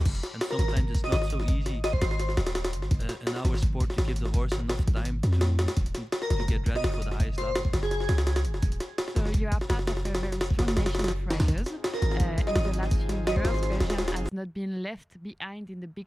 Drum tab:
CC |x-------------------------------|--------------------------------|--------------------------------|--------------------------------|
HH |x-x-x---x---x---x---x---x---x---|x---x---x---x---x---x-x-x-x-x---|x-x-x---x---x---x---x---x---x---|x---x---x---x---x---x---x---x-x-|
SD |----o---o-o-o-o-------o-o-o---o-|----o---o---o-o-o-o-o-o-o-o---o-|----o---o-o-o-o-------o-o-o---o-|----o---o-----o-----o-o-o---o-o-|
BD |o---------------o---o-----------|o---------o---------------------|o---------------o---o-----------|o---------o-o-------------------|

CC |--------------------------------|--------------------------------|--------------------------------|--------------------------------|
HH |x-x-x---x---x---x---x---x---x---|x---x---x---x---x---x-x-x-x-x---|x-x-x---x---x---x---x---x---x---|x-x---x-x---x-x-x-x-xxxx----x-x-|
SD |----o---o-o-o-o-------o-o-o---o-|----o---o---o-o-o-o-o-o-o-o---o-|----o---o-o-o-o-------o-o-o-o-o-|o-o-o-o-o---o-o-o-o-oooo----o-o-|
BD |o---------------o---o-----------|o---------o---------------------|o---------------o---o-----------|----------o---------------------|

CC |--------------------------------|--------------------------------|
HH |x-x-x---x---x---x---x---x---x---|x---x---x---x---x---x-x-x-x-x---|
SD |----o---o-o-o-o-------o-o-o---o-|----o---o---o-o-o-o-o-o-o-o---o-|
BD |o---------------o---o-----------|o---------o---------------------|